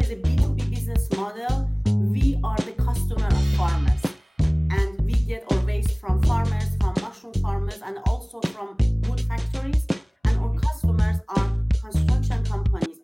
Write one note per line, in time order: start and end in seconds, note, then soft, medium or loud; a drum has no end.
0.01 kick loud
0.01 closed hi-hat medium
0.24 0.40 D#2 medium
0.24 snare soft
0.38 1.02 G#1 medium
0.38 kick loud
0.38 closed hi-hat medium
0.59 snare soft
0.59 closed hi-hat soft
0.75 closed hi-hat medium
0.96 kick loud
1.11 snare medium
1.11 closed hi-hat medium
1.49 1.80 G#1 medium
1.49 closed hi-hat medium
1.85 2.17 G#2 loud
1.85 closed hi-hat medium
2.21 2.53 G#1 medium
2.21 kick medium
2.21 closed hi-hat medium
2.57 snare loud
2.57 closed hi-hat medium
2.79 2.93 B1 medium
2.95 3.13 F#1 medium
2.95 closed hi-hat medium
3.16 3.30 G#1 medium
3.16 snare soft
3.31 3.95 C#2 loud
3.31 kick loud
3.31 crash loud
3.53 snare soft
3.68 snare soft
3.68 closed hi-hat medium
3.88 kick loud
3.88 closed hi-hat medium
4.03 snare loud
4.03 closed hi-hat medium
4.39 4.72 D#2 medium
4.39 kick loud
4.39 snare soft
4.39 closed hi-hat medium
4.78 kick medium
4.78 closed hi-hat medium
4.99 5.30 G#1 medium
5.14 kick medium
5.14 closed hi-hat medium
5.49 5.83 B1 medium
5.49 snare loud
5.49 closed hi-hat medium
5.86 kick medium
5.86 closed hi-hat medium
6.09 6.26 C#2 medium
6.23 6.88 F#1 loud
6.23 kick loud
6.23 closed hi-hat medium
6.45 snare soft
6.45 closed hi-hat medium
6.60 closed hi-hat medium
6.81 kick medium
6.81 closed hi-hat medium
6.96 snare loud
6.96 closed hi-hat medium
7.34 7.66 F#1 medium
7.34 closed hi-hat medium
7.71 closed hi-hat medium
8.06 kick loud
8.06 closed hi-hat medium
8.42 snare loud
8.42 closed hi-hat medium
8.79 9.76 A1 medium
8.79 kick loud
8.79 closed hi-hat medium
9.03 snare soft
9.18 closed hi-hat medium
9.38 snare soft
9.38 closed hi-hat medium
9.54 snare soft
9.54 closed hi-hat medium
9.73 kick medium
9.73 closed hi-hat medium
9.89 snare loud
9.89 closed hi-hat medium
10.25 10.57 A1 medium
10.25 kick loud
10.25 snare soft
10.25 closed hi-hat medium
10.63 muted fingered electric bass stroke soft
10.63 kick medium
10.63 closed hi-hat medium
10.83 11.15 E2 medium
10.99 kick loud
10.99 closed hi-hat medium
11.35 11.69 A1 medium
11.35 snare loud
11.35 closed hi-hat medium
11.71 kick loud
11.71 closed hi-hat medium
11.94 12.08 D#2 medium
11.94 snare soft
12.09 12.73 G#1 loud
12.09 kick loud
12.09 closed hi-hat medium
12.30 snare soft
12.45 closed hi-hat medium
12.66 kick medium
12.81 snare medium
12.81 closed hi-hat medium